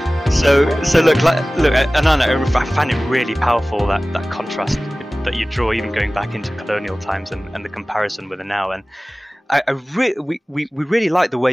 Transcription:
0.00 0.21 F3 medium
0.00 0.21 A#3 medium
0.00 0.22 C4 medium
0.00 0.22 D#4 medium
0.00 3.75 F4 medium
0.00 0.22 G4 medium
0.00 3.75 C5 medium
0.00 10.81 G5 medium
0.06 0.18 D#2 medium
0.06 closed hi-hat soft
0.26 0.80 D#2 loud
0.26 0.88 F3 loud
0.26 0.88 A#3 medium
0.26 0.88 C4 medium
0.26 0.88 D#4 medium
0.26 0.88 G4 loud
0.26 kick loud
0.26 closed hi-hat medium
0.50 closed hi-hat soft
0.71 closed hi-hat medium
0.93 1.10 C3 soft
0.93 1.53 F3 medium
0.93 1.54 A#3 medium
0.93 1.54 C4 medium
0.93 1.54 D#4 medium
0.93 1.54 G4 loud
0.93 closed hi-hat soft
1.14 1.43 C3 loud
1.14 snare loud
1.14 closed hi-hat medium
1.38 closed hi-hat soft
1.58 2.04 A#1 loud
1.58 1.80 F3 medium
1.58 1.80 A#3 medium
1.58 1.80 C4 medium
1.58 1.80 D#4 medium
1.58 1.81 G4 medium
1.58 closed hi-hat medium
1.82 closed hi-hat soft
2.03 2.56 D#2 medium
2.03 kick loud
2.03 closed hi-hat medium
2.25 2.86 F3 loud
2.25 2.86 A#3 medium
2.25 2.86 C4 medium
2.25 2.86 D#4 medium
2.25 2.86 G4 loud
2.25 closed hi-hat soft
2.47 kick loud
2.47 snare medium
2.47 closed hi-hat soft
2.70 2.83 G2 medium
2.70 closed hi-hat soft
2.90 3.05 D#2 medium
2.90 3.74 F3 medium
2.90 3.74 A#3 medium
2.90 3.74 C4 medium
2.90 3.75 D#4 medium
2.90 3.75 G4 loud
2.90 snare loud
2.90 closed hi-hat medium
3.15 closed hi-hat soft
3.35 3.50 D#2 loud
3.35 closed hi-hat medium
3.58 3.71 D#2 medium
3.58 closed hi-hat soft
3.79 4.33 F2 loud
3.79 4.41 F3 loud
3.79 4.41 G#3 medium
3.79 10.81 G#3 medium
3.79 4.41 C4 medium
3.79 10.81 D#4 medium
3.79 4.41 D#4 medium
3.79 4.41 G4 loud
3.79 kick loud
3.79 closed hi-hat medium
4.03 closed hi-hat soft
4.23 closed hi-hat medium
4.46 5.06 F3 medium
4.46 5.06 G#3 medium
4.46 5.07 C4 medium
4.46 5.07 D#4 medium
4.46 5.07 G4 loud
4.46 closed hi-hat soft
4.67 4.96 D3 loud
4.67 snare loud
4.67 closed hi-hat loud
4.91 closed hi-hat soft
5.11 5.57 C2 loud
5.11 5.33 F3 medium
5.11 5.33 G#3 medium
5.11 5.33 C4 medium
5.11 5.33 D#4 medium
5.11 5.34 G4 loud
5.11 closed hi-hat medium
5.35 closed hi-hat soft
5.56 6.09 F2 loud
5.56 kick loud
5.56 closed hi-hat medium
5.78 6.39 F3 loud
5.78 6.39 G#3 medium
5.78 6.39 C4 medium
5.78 6.39 D#4 medium
5.78 6.39 G4 loud
5.78 closed hi-hat soft
6.00 kick loud
6.00 closed hi-hat soft
6.23 6.36 A#2 medium
6.23 closed hi-hat soft
6.43 6.58 F2 medium
6.43 7.27 F3 medium
6.43 7.27 G#3 medium
6.43 7.27 C4 medium
6.43 7.27 D#4 medium
6.43 7.28 G4 medium
6.43 snare loud
6.43 closed hi-hat medium
6.67 closed hi-hat soft
6.88 7.02 F2 loud
6.88 closed hi-hat medium
7.11 7.24 F2 medium
7.11 closed hi-hat soft
7.31 7.85 F2 loud
7.31 7.94 F3 loud
7.31 7.94 G#3 medium
7.31 7.94 C4 medium
7.31 7.94 D#4 medium
7.31 7.94 G4 loud
7.31 kick loud
7.31 closed hi-hat medium
7.55 closed hi-hat soft
7.76 closed hi-hat medium
7.99 8.16 D3 soft
7.99 8.59 F3 medium
7.99 8.59 G#3 medium
7.99 8.60 C4 medium
7.99 8.60 D#4 medium
7.99 8.60 G4 medium
7.99 closed hi-hat soft
8.20 8.48 D3 loud
8.20 snare loud
8.20 closed hi-hat loud
8.44 closed hi-hat soft
8.64 8.93 C2 loud
8.64 8.86 F3 medium
8.64 8.86 G#3 medium
8.64 8.86 C4 medium
8.64 8.86 D#4 medium
8.64 8.87 G4 medium
8.64 closed hi-hat medium
8.88 closed hi-hat soft
9.09 kick loud
9.09 closed hi-hat loud
9.31 9.91 F3 loud
9.31 9.92 G#3 medium
9.31 9.92 C4 medium
9.31 9.92 D#4 medium
9.31 9.92 G4 loud
9.31 closed hi-hat soft
9.53 kick loud
9.53 snare medium
9.53 closed hi-hat soft
9.76 closed hi-hat soft
9.96 10.80 F3 medium
9.96 10.80 G#3 medium
9.96 10.80 C4 medium
9.96 10.80 D#4 medium
9.96 10.80 G4 medium
9.96 snare loud
9.96 closed hi-hat medium
10.20 closed hi-hat soft
10.41 closed hi-hat medium
10.64 10.77 F1 loud
10.64 closed hi-hat soft

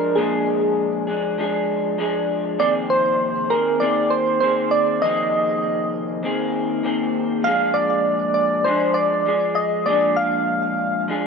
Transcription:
0.00 0.17 F3 medium
0.00 0.17 G#3 soft
0.00 0.17 D4 medium
0.00 0.18 G#4 medium
0.00 0.17 A#4 medium
0.15 1.08 A#2 medium
0.15 1.38 F3 medium
0.15 1.09 G#3 medium
0.15 1.07 D4 medium
0.15 1.03 G#4 medium
0.15 1.07 G#4 medium
1.07 1.38 G#3 soft
1.07 1.39 D4 soft
1.07 1.38 G#4 soft
1.38 1.98 F3 medium
1.38 1.98 G#3 medium
1.38 1.99 D4 medium
1.38 2.00 G#4 medium
1.98 2.59 F3 medium
1.98 2.59 G#3 medium
1.98 2.60 D4 medium
1.98 2.60 G#4 medium
2.59 3.50 F2 medium
2.59 3.50 C3 medium
2.59 3.50 D#3 medium
2.59 3.52 A#3 medium
2.59 3.50 C4 medium
2.59 3.49 G#4 medium
2.59 2.73 D5 medium
2.90 3.52 C5 medium
3.50 3.79 D#3 soft
3.50 3.80 A#3 soft
3.50 3.80 C4 soft
3.50 3.81 G#4 soft
3.50 3.82 A#4 medium
3.80 4.40 D#3 medium
3.80 4.42 A#3 medium
3.80 4.42 C4 medium
3.80 4.43 G#4 medium
3.80 4.12 D5 medium
4.10 4.39 C5 medium
4.40 5.01 D#3 medium
4.40 5.03 A#3 medium
4.40 5.03 C4 medium
4.40 5.05 G#4 medium
4.40 4.69 C5 medium
4.71 5.03 D5 medium
5.01 6.23 F2 medium
5.01 6.23 C3 medium
5.01 6.22 D#3 medium
5.01 6.24 A#3 medium
5.01 6.24 C4 medium
5.01 6.25 G#4 medium
5.01 5.89 D#5 medium
6.23 6.82 D#3 medium
6.23 6.84 A#3 medium
6.23 6.84 C4 medium
6.23 6.85 G#4 medium
6.83 7.44 D#3 medium
6.83 7.45 A#3 medium
6.83 7.45 C4 medium
6.83 7.46 G#4 medium
7.43 8.65 A#2 medium
7.43 8.65 F3 medium
7.43 8.66 G#3 medium
7.43 8.66 D4 medium
7.43 7.76 F5 loud
7.47 8.68 G#4 medium
7.74 8.33 D5 medium
8.34 8.66 D5 medium
8.64 9.25 F3 medium
8.64 9.26 G#3 medium
8.64 9.27 D4 medium
8.64 9.28 G#4 medium
8.64 8.96 C5 medium
8.94 9.58 D5 medium
9.26 9.87 F3 medium
9.26 9.88 G#3 medium
9.26 9.89 G#4 medium
9.55 9.87 D#5 medium
9.86 11.08 A#2 medium
9.86 11.08 F3 medium
9.86 11.09 G#3 medium
9.86 11.09 D4 medium
9.86 10.18 D5 medium
9.90 11.10 G#4 medium
10.16 11.04 F5 medium
11.08 11.26 F3 medium
11.08 11.26 G#3 medium
11.08 11.26 D4 medium
11.08 11.26 G#4 medium

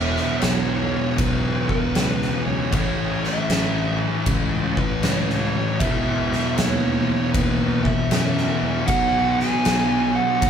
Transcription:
0.00 0.16 E1 loud
0.00 2.71 E2 medium
0.00 2.72 B2 loud
0.00 2.74 E3 loud
0.00 0.43 E5 loud
0.17 snare soft
0.40 0.94 B1 loud
0.40 1.17 C#5 loud
0.40 snare loud
0.40 crash medium
1.18 1.71 B1 medium
1.18 1.68 B4 medium
1.18 kick loud
1.18 crash medium
1.69 2.46 B4 medium
1.69 kick medium
1.95 2.30 C#2 loud
1.95 snare loud
1.95 crash medium
2.22 snare soft
2.46 2.65 C#2 medium
2.46 2.71 C#5 medium
2.72 3.25 A1 loud
2.72 5.79 A2 medium
2.72 5.80 E3 loud
2.72 5.80 A3 medium
2.72 3.25 C#5 medium
2.72 kick loud
2.72 crash medium
3.24 3.97 E5 loud
3.24 snare soft
3.49 4.01 A1 loud
3.49 snare loud
3.49 crash medium
4.26 4.79 C#2 loud
4.26 kick loud
4.26 crash medium
4.77 5.02 B4 medium
4.77 kick medium
5.03 5.56 C#2 loud
5.03 5.83 C#5 loud
5.03 snare loud
5.03 crash medium
5.30 snare soft
5.79 6.32 G#1 loud
5.79 8.87 E2 medium
5.79 8.86 B2 medium
5.79 6.59 E5 loud
5.79 kick loud
5.79 crash medium
5.84 8.89 E3 loud
6.32 snare soft
6.57 7.10 D#2 loud
6.57 7.33 C#5 medium
6.57 snare loud
6.57 crash medium
7.33 7.86 D#2 loud
7.33 7.86 B4 medium
7.33 kick loud
7.33 crash medium
7.83 8.60 E5 loud
7.83 kick medium
8.11 8.46 F#2 medium
8.11 snare loud
8.11 crash medium
8.38 snare soft
8.61 8.80 E2 medium
8.61 8.86 E5 loud
8.87 9.40 B1 loud
8.87 10.49 B2 medium
8.87 10.49 F#3 loud
8.87 9.35 F#5 loud
8.87 kick loud
8.87 crash medium
8.91 10.49 B3 loud
9.38 10.18 G#5 loud
9.38 snare soft
9.65 10.18 B1 loud
9.65 snare loud
9.65 crash medium
10.15 10.49 F#5 loud
10.42 10.49 D#2 medium
10.42 kick loud
10.42 crash medium

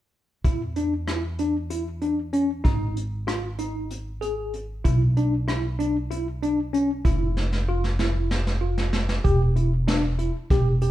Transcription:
0.44 2.61 E2 medium
0.44 0.61 E4 medium
0.44 kick medium
0.44 closed hi-hat medium
0.76 0.93 D4 medium
0.76 closed hi-hat soft
1.08 1.24 E4 medium
1.08 cross-stick medium
1.08 closed hi-hat medium
1.39 1.56 D4 medium
1.39 closed hi-hat soft
1.70 1.87 E4 medium
1.70 closed hi-hat medium
2.02 2.18 D4 medium
2.02 closed hi-hat soft
2.33 2.50 C#4 medium
2.33 closed hi-hat soft
2.64 4.81 G#1 medium
2.64 2.97 D#4 medium
2.64 kick medium
2.64 closed hi-hat medium
2.97 closed hi-hat soft
3.27 3.44 F4 medium
3.27 cross-stick medium
3.27 closed hi-hat medium
3.59 3.92 D#4 medium
3.59 closed hi-hat soft
3.91 closed hi-hat medium
4.21 4.54 G#4 medium
4.21 closed hi-hat soft
4.54 closed hi-hat soft
4.84 7.01 B1 medium
4.84 5.01 E4 medium
4.84 kick medium
4.84 closed hi-hat medium
5.17 5.33 D4 medium
5.17 closed hi-hat soft
5.48 5.64 E4 medium
5.48 cross-stick medium
5.48 closed hi-hat medium
5.79 5.95 D4 medium
5.79 closed hi-hat soft
6.11 6.27 E4 medium
6.11 closed hi-hat medium
6.43 6.59 D4 medium
6.43 closed hi-hat soft
6.73 6.90 C#4 medium
6.73 closed hi-hat soft
7.05 9.21 F1 medium
7.05 7.38 E4 medium
7.05 kick medium
7.05 closed hi-hat medium
7.37 snare soft
7.53 snare soft
7.69 7.85 F4 medium
7.84 snare soft
7.99 8.32 E4 medium
7.99 snare medium
8.31 snare medium
8.47 snare soft
8.61 8.94 F4 medium
8.78 snare medium
8.93 snare medium
9.09 snare medium
9.24 10.28 E1 medium
9.24 9.41 G4 medium
9.24 kick medium
9.24 closed hi-hat medium
9.56 9.73 E4 medium
9.56 closed hi-hat soft
9.88 10.04 D4 medium
9.88 snare medium
9.88 closed hi-hat medium
10.19 10.35 E4 medium
10.19 closed hi-hat soft
10.50 10.90 E1 medium
10.50 10.67 G4 medium
10.50 kick medium
10.50 snare soft
10.50 closed hi-hat medium
10.82 10.90 G4 medium
10.82 closed hi-hat soft

